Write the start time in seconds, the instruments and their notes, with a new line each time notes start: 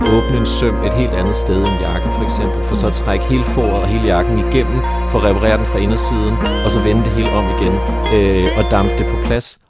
0.01 string section F3 F4, felt piano A#3 F4, synth bell A#4, ride
0.05 sub bass A#1, felt piano G#4, clean electric guitar C5
0.09 felt piano C#4
0.44 ride
0.84 synth bell D#5, ride
1.24 synth bell A#4, ride
1.64 clean electric guitar A#4, synth bell A#5, ride
2.04 snare, ride
2.16 snare, ride
2.27 snare, ride
2.35 snare, ride
2.44 synth bell A#4, ride
2.84 ride
3.23 ride
3.47 snare
3.64 synth bell F5, ride
4.04 synth bell F4, ride
4.44 ride
4.84 synth bell A#5, ride
5.24 open hi-hat
5.48 snare
5.64 ride
5.88 snare
6.04 synth bell A#5, ride
6.41 sub bass A#1, felt piano G#3, synth bell A#4
6.45 felt piano D#4, clean electric guitar C5, ride
6.49 felt piano F4
6.85 ride
7.24 clean electric guitar A#4, synth bell D#5, ride
7.64 synth bell A#4, snare, ride
7.86 snare, ride
8.04 clean electric guitar G#4, synth bell A#5, ride
8.45 clean electric guitar F4, ride
8.84 synth bell A#4, ride
9.24 snare, ride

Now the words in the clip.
åbne en søm et helt andet sted i en jakke, for eksempel, for mm. så at trække hele foret og hele jakken igennem, for at reparere den fra indersiden, og så vende det hele om igen, øh, og dampe det på plads,